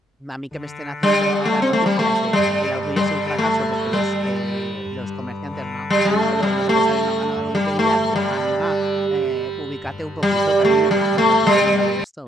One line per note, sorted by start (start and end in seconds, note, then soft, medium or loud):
0.51 2.99 D3 soft
1.03 1.48 G3 medium
1.14 1.76 G3 soft
1.45 1.62 A3 medium
1.62 1.73 C4 medium
1.73 3.62 G3 soft
1.73 1.85 A3 medium
1.86 1.99 G3 medium
1.99 2.33 A3 medium
2.33 4.84 G2 soft
2.33 2.93 G3 medium
2.96 5.48 D3 soft
2.96 3.40 G3 medium
3.38 3.95 A3 medium
3.62 4.23 G3 soft
3.93 4.96 G3 medium
4.23 6.08 G3 soft
4.85 7.35 G2 soft
5.48 7.98 D3 soft
5.90 6.06 G3 medium
6.05 6.72 G3 soft
6.05 6.42 A3 medium
6.43 6.69 G3 medium
6.69 8.59 G3 soft
6.69 7.54 A3 medium
7.36 9.83 G2 soft
7.55 7.79 G3 medium
7.79 8.15 A3 medium
7.98 10.43 D3 soft
8.16 9.06 G3 medium
8.59 9.21 G3 medium
9.21 11.04 G3 soft
9.83 12.04 G2 soft
10.23 10.64 G3 medium
10.43 12.04 D3 soft
10.65 10.88 A3 medium
10.91 11.17 G3 medium
11.04 11.66 G3 medium
11.18 11.48 A3 medium
11.47 12.04 G3 medium
11.66 12.04 G3 soft